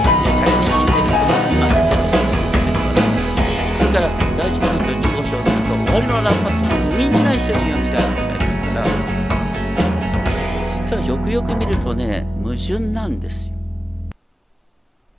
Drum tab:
CC |----------------|----------------|x---------------|----------------|
HH |o-o-o-o-o-o-o-o-|o-o-o-o-o-o-o-o-|--o-o-o-o-o-o-o-|o-o-o-o-o-o-o-o-|
SD |----o------oo---|----o-------o---|----o-------o---|----o-------o--o|
T2 |----------------|----------------|----------------|----------------|
FT |----------------|----------------|----------------|----------------|
BD |o-o---o-o-o-----|o-o---o-o-o-----|o-------o-------|o-------o-------|

CC |----------------|----------------|x---------------|----------------|
HH |o-o-o-o-o-o-o-o-|o-o-o-o-o-o-o-o-|----------------|----------------|
SD |----o-------o---|----o-------o---|----------------|----------------|
T2 |----------------|----------------|----------o-----|----------------|
FT |----------------|----------------|-----------o----|----------------|
BD |o-------o-------|o-------o------o|o-----------o---|----------------|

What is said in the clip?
ね、先に死んでる人も今生きてる人もその区別はないんだ。それから第一コリント15章を見ると終わりのラッパともみんな一緒によみがえるって書いてあるから 実はよくよく見るとね矛盾なんですよ。